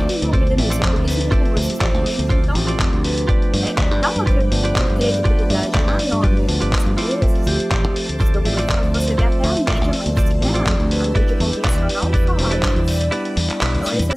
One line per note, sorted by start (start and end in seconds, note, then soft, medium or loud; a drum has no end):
0.00 0.55 F3 medium
0.00 0.55 A3 medium
0.00 0.56 C4 medium
0.00 3.25 C4 medium
0.00 0.56 E5 medium
0.00 3.25 A5 medium
0.00 8.90 D6 medium
0.09 0.32 B4 medium
0.09 open hi-hat medium
0.22 0.54 D2 medium
0.22 closed hi-hat medium
0.33 0.46 F4 medium
0.33 0.47 A4 medium
0.33 0.57 C5 medium
0.33 0.47 C5 medium
0.33 0.47 D5 loud
0.33 kick loud
0.33 closed hi-hat medium
0.47 closed hi-hat soft
0.57 0.78 A1 loud
0.57 1.29 F3 loud
0.57 1.29 A3 medium
0.57 1.29 C4 medium
0.57 0.81 D5 loud
0.57 1.30 E5 loud
0.57 muted clean electric guitar stroke soft
0.57 open hi-hat loud
0.70 1.01 F4 medium
0.70 1.01 A4 medium
0.70 1.02 C5 medium
0.70 1.02 D5 medium
0.70 closed hi-hat medium
0.83 0.93 F2 loud
0.83 1.08 C5 medium
0.83 kick loud
0.83 clap loud
0.83 closed hi-hat medium
0.96 1.28 D2 loud
0.96 closed hi-hat soft
1.08 1.53 B4 loud
1.08 open hi-hat loud
1.21 closed hi-hat medium
1.31 2.52 F3 loud
1.31 2.52 A3 medium
1.31 2.52 C4 medium
1.31 1.56 F4 loud
1.31 1.56 A4 loud
1.31 1.57 C5 loud
1.31 1.57 D5 loud
1.31 2.53 E5 loud
1.31 kick loud
1.31 closed hi-hat medium
1.45 closed hi-hat soft
1.56 1.67 D2 loud
1.56 1.80 C5 medium
1.56 open hi-hat loud
1.70 muted fingered electric bass stroke soft
1.70 closed hi-hat medium
1.80 1.94 A1 loud
1.80 2.05 F4 medium
1.80 2.06 A4 medium
1.80 2.32 C5 loud
1.80 2.06 C5 medium
1.80 2.06 D5 loud
1.80 kick loud
1.80 clap loud
1.80 closed hi-hat medium
1.94 2.03 D2 medium
1.94 closed hi-hat soft
2.06 muted fingered electric bass stroke soft
2.06 open hi-hat loud
2.19 2.51 D2 medium
2.19 closed hi-hat medium
2.29 2.43 F4 medium
2.29 2.43 A4 medium
2.29 3.06 A4 medium
2.29 2.44 C5 medium
2.29 2.44 D5 loud
2.29 kick loud
2.29 closed hi-hat medium
2.44 closed hi-hat soft
2.54 2.75 A1 loud
2.54 2.65 F3 medium
2.54 2.65 A3 medium
2.54 2.65 C4 medium
2.54 2.65 G4 medium
2.54 muted clean electric guitar stroke soft
2.54 open hi-hat loud
2.67 3.26 F3 medium
2.67 3.26 A3 medium
2.67 3.26 C4 medium
2.67 2.98 F4 medium
2.67 3.27 G4 medium
2.67 2.98 A4 medium
2.67 2.98 C5 medium
2.67 2.99 D5 loud
2.67 closed hi-hat medium
2.80 2.90 F2 loud
2.80 kick loud
2.80 clap loud
2.80 closed hi-hat medium
2.93 3.25 D2 loud
2.93 closed hi-hat soft
3.04 3.80 B4 loud
3.04 open hi-hat medium
3.18 closed hi-hat medium
3.28 4.49 F3 medium
3.28 4.49 A3 medium
3.28 4.49 B3 medium
3.28 4.50 D4 loud
3.28 3.53 F4 loud
3.28 3.53 G4 loud
3.28 3.53 B4 loud
3.28 6.94 B4 medium
3.28 3.54 D5 loud
3.28 5.24 G5 medium
3.28 kick loud
3.28 closed hi-hat soft
3.42 closed hi-hat soft
3.54 3.64 G2 loud
3.54 open hi-hat loud
3.67 muted fingered electric bass stroke soft
3.67 closed hi-hat medium
3.77 3.91 D2 loud
3.77 4.02 F4 medium
3.77 4.02 G4 medium
3.77 4.03 B4 medium
3.77 4.03 D5 loud
3.77 4.03 E5 loud
3.77 kick loud
3.77 clap loud
3.77 closed hi-hat soft
3.91 4.00 G2 loud
3.91 closed hi-hat soft
4.03 4.28 B4 medium
4.03 open hi-hat loud
4.16 4.48 G2 medium
4.16 closed hi-hat medium
4.26 4.40 F4 medium
4.26 4.40 G4 medium
4.26 4.40 B4 medium
4.26 4.38 C5 loud
4.26 4.41 D5 loud
4.26 kick loud
4.26 closed hi-hat medium
4.40 closed hi-hat soft
4.50 4.71 G1 loud
4.50 5.22 F3 loud
4.50 5.23 A3 medium
4.50 5.23 B3 medium
4.50 5.23 D4 loud
4.50 4.75 D5 loud
4.50 muted clean electric guitar stroke soft
4.50 open hi-hat loud
4.64 4.95 F4 medium
4.64 4.95 G4 medium
4.64 4.95 B4 medium
4.64 4.95 D5 loud
4.64 closed hi-hat medium
4.76 4.87 B2 medium
4.76 4.99 C5 loud
4.76 kick loud
4.76 clap loud
4.76 closed hi-hat medium
4.90 5.22 G2 loud
4.90 closed hi-hat soft
5.01 5.51 D5 loud
5.01 open hi-hat loud
5.14 closed hi-hat medium
5.24 6.45 F3 loud
5.24 6.46 A3 medium
5.24 6.46 B3 medium
5.24 6.46 D4 loud
5.24 5.49 F4 loud
5.24 5.50 G4 loud
5.24 5.50 B4 loud
5.24 5.50 D5 loud
5.24 6.96 A5 medium
5.24 kick loud
5.24 closed hi-hat soft
5.39 closed hi-hat soft
5.50 5.60 G2 loud
5.50 5.75 E5 loud
5.50 open hi-hat loud
5.63 muted fingered electric bass stroke soft
5.63 closed hi-hat soft
5.74 5.88 D2 loud
5.74 5.99 F4 medium
5.74 5.99 G4 medium
5.74 5.99 B4 medium
5.74 6.25 D5 loud
5.74 6.00 D5 loud
5.74 kick loud
5.74 clap loud
5.74 closed hi-hat medium
5.88 5.97 G2 medium
5.88 closed hi-hat soft
5.99 muted fingered electric bass stroke soft
5.99 open hi-hat loud
6.12 6.44 G2 medium
6.12 closed hi-hat soft
6.23 6.36 F4 medium
6.23 6.37 G4 medium
6.23 6.37 B4 medium
6.23 6.94 B4 medium
6.23 6.37 D5 medium
6.23 kick loud
6.23 closed hi-hat medium
6.37 closed hi-hat soft
6.48 6.59 D2 medium
6.48 6.94 F3 medium
6.48 6.95 A3 medium
6.48 6.95 B3 medium
6.48 6.95 D4 loud
6.48 muted clean electric guitar stroke soft
6.48 open hi-hat loud
6.61 6.71 G1 medium
6.61 6.91 F4 medium
6.61 6.92 G4 medium
6.61 6.92 B4 medium
6.61 6.92 D5 medium
6.61 closed hi-hat medium
6.73 kick loud
6.73 clap loud
6.73 closed hi-hat medium
6.86 6.95 G2 loud
6.86 closed hi-hat soft
6.97 7.19 F3 medium
6.97 7.19 A3 medium
6.97 7.19 C4 medium
6.97 7.20 E4 loud
6.97 7.57 F4 medium
6.97 7.57 A4 medium
6.97 11.12 C5 medium
6.97 7.57 C5 medium
6.97 7.58 D5 loud
6.97 11.12 A5 medium
6.97 open hi-hat loud
7.11 closed hi-hat medium
7.21 8.42 F3 medium
7.21 8.42 A3 medium
7.21 8.43 C4 medium
7.21 8.43 E5 loud
7.21 kick loud
7.21 closed hi-hat medium
7.36 closed hi-hat soft
7.47 7.57 D2 loud
7.47 7.98 G4 loud
7.47 open hi-hat loud
7.60 muted fingered electric bass stroke soft
7.60 closed hi-hat medium
7.71 7.84 A1 loud
7.71 7.96 F4 medium
7.71 7.96 A4 medium
7.71 7.96 C5 medium
7.71 7.96 D5 loud
7.71 kick loud
7.71 clap loud
7.71 closed hi-hat soft
7.84 7.93 D2 medium
7.84 closed hi-hat soft
7.96 8.20 A4 medium
7.96 open hi-hat medium
8.09 8.41 D2 medium
8.09 closed hi-hat medium
8.20 8.33 F4 medium
8.20 8.34 A4 medium
8.20 8.46 A4 loud
8.20 8.34 C5 medium
8.20 8.34 D5 loud
8.20 kick loud
8.20 closed hi-hat medium
8.34 closed hi-hat soft
8.44 8.65 A1 loud
8.44 9.16 F3 loud
8.44 9.16 A3 medium
8.44 9.16 C4 medium
8.44 8.96 D5 loud
8.44 9.17 E5 loud
8.44 muted clean electric guitar stroke soft
8.44 open hi-hat loud
8.57 8.88 F4 medium
8.57 8.88 A4 medium
8.57 8.89 C5 medium
8.57 8.89 D5 loud
8.57 closed hi-hat medium
8.70 8.80 F2 loud
8.70 kick loud
8.70 clap loud
8.70 closed hi-hat soft
8.83 9.15 D2 loud
8.83 closed hi-hat soft
8.94 9.17 C5 loud
8.94 13.08 E6 medium
8.94 open hi-hat medium
9.08 closed hi-hat medium
9.18 10.39 F3 loud
9.18 10.39 A3 medium
9.18 10.39 C4 medium
9.18 9.43 F4 loud
9.18 9.43 A4 loud
9.18 9.44 C5 loud
9.18 9.44 D5 loud
9.18 10.40 E5 loud
9.18 kick loud
9.18 closed hi-hat medium
9.32 closed hi-hat soft
9.43 9.54 D2 loud
9.43 9.94 E5 loud
9.43 open hi-hat loud
9.57 muted fingered electric bass stroke soft
9.57 closed hi-hat medium
9.67 9.81 A1 loud
9.67 9.92 F4 medium
9.67 9.93 A4 medium
9.67 9.93 C5 medium
9.67 9.93 D5 loud
9.67 kick loud
9.67 clap loud
9.67 closed hi-hat medium
9.81 9.90 D2 medium
9.81 closed hi-hat soft
9.93 10.94 D5 loud
9.93 muted fingered electric bass stroke soft
9.93 open hi-hat medium
10.06 10.38 D2 medium
10.06 closed hi-hat medium
10.17 10.30 F4 medium
10.17 10.30 A4 medium
10.17 10.31 C5 medium
10.17 10.31 D5 loud
10.17 kick loud
10.17 closed hi-hat medium
10.31 closed hi-hat soft
10.41 10.62 A1 loud
10.41 10.52 F3 medium
10.41 10.52 A3 medium
10.41 10.52 C4 medium
10.41 10.52 G4 loud
10.41 muted clean electric guitar stroke soft
10.41 open hi-hat loud
10.54 11.13 F3 medium
10.54 11.13 A3 medium
10.54 11.13 C4 medium
10.54 10.85 F4 medium
10.54 11.13 G4 medium
10.54 10.85 A4 medium
10.54 10.85 C5 medium
10.54 10.86 D5 loud
10.54 closed hi-hat medium
10.66 10.77 F2 loud
10.66 kick loud
10.66 clap loud
10.66 closed hi-hat medium
10.80 11.12 D2 loud
10.80 closed hi-hat soft
10.91 11.61 B4 loud
10.91 open hi-hat medium
11.04 closed hi-hat medium
11.14 12.35 G3 medium
11.14 12.36 B3 medium
11.14 12.36 D4 medium
11.14 11.40 E4 loud
11.14 12.36 E4 loud
11.14 11.40 G4 loud
11.14 11.40 B4 loud
11.14 14.13 D5 medium
11.14 11.41 D5 loud
11.14 14.13 G5 medium
11.14 14.13 B5 medium
11.14 kick loud
11.14 closed hi-hat medium
11.29 closed hi-hat soft
11.40 11.50 E2 loud
11.40 open hi-hat loud
11.53 muted fingered electric bass stroke soft
11.53 closed hi-hat medium
11.64 11.78 B1 loud
11.64 11.89 E4 medium
11.64 11.89 G4 medium
11.64 11.89 B4 medium
11.64 11.90 D5 loud
11.64 kick loud
11.64 clap loud
11.64 closed hi-hat medium
11.78 11.87 E2 medium
11.78 closed hi-hat soft
11.89 12.40 B4 loud
11.89 open hi-hat medium
12.02 12.35 E2 medium
12.02 closed hi-hat medium
12.13 12.27 E4 medium
12.13 12.27 G4 medium
12.13 12.27 B4 medium
12.13 12.27 D5 loud
12.13 kick loud
12.13 closed hi-hat medium
12.27 closed hi-hat soft
12.38 12.58 E1 loud
12.38 13.09 B2 medium
12.38 13.09 G3 medium
12.38 13.10 D4 medium
12.38 13.10 E4 loud
12.38 12.89 C5 loud
12.38 muted clean electric guitar stroke soft
12.38 open hi-hat loud
12.51 12.82 E4 medium
12.51 12.82 G4 medium
12.51 12.82 B4 medium
12.51 12.82 D5 loud
12.51 closed hi-hat medium
12.63 12.73 G2 medium
12.63 kick medium
12.63 clap loud
12.63 closed hi-hat medium
12.76 13.08 E2 loud
12.76 closed hi-hat soft
12.88 14.13 D5 loud
12.88 open hi-hat medium
13.01 closed hi-hat medium
13.11 14.13 G3 loud
13.11 14.13 B3 medium
13.11 14.13 D4 medium
13.11 13.36 E4 loud
13.11 14.13 E4 loud
13.11 13.37 G4 loud
13.11 13.37 B4 loud
13.11 13.37 D5 loud
13.11 14.13 D6 medium
13.11 closed hi-hat medium
13.25 closed hi-hat soft
13.37 13.47 E2 loud
13.37 open hi-hat loud
13.50 muted fingered electric bass stroke soft
13.50 clap soft
13.50 closed hi-hat medium
13.61 13.76 B1 loud
13.61 13.86 E4 medium
13.61 13.86 G4 medium
13.61 13.86 B4 medium
13.61 13.87 E5 loud
13.61 clap loud
13.61 closed hi-hat medium
13.75 13.84 E2 loud
13.75 closed hi-hat soft
13.86 muted fingered electric bass stroke soft
13.86 open hi-hat medium
13.99 14.13 E2 medium
13.99 closed hi-hat medium